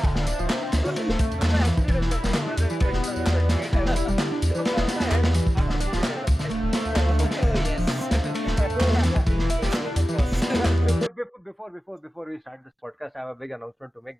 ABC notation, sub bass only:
X:1
M:4/4
L:1/16
Q:"Swing 16ths" 1/4=130
K:Ddor
V:1 name="Sub bass" clef=bass
D,,,3 D,,, z2 D,, z2 D,,, z E,, E,,3 z | E,,,3 E,,, z2 E,, z E,,, E,,, z E,, E,,3 z | E,,,3 E,,, z2 E,, z2 E,,, z E,, E,,3 z | D,,,3 D,,, z2 D,, z D,,, D,,, z D,, D,,3 z |
D,,,3 D,,, z2 D,, z2 D,,, z E,, E,,3 z | E,,,3 E,,, z2 E,, z E,,, E,,, z E,, E,,3 z |]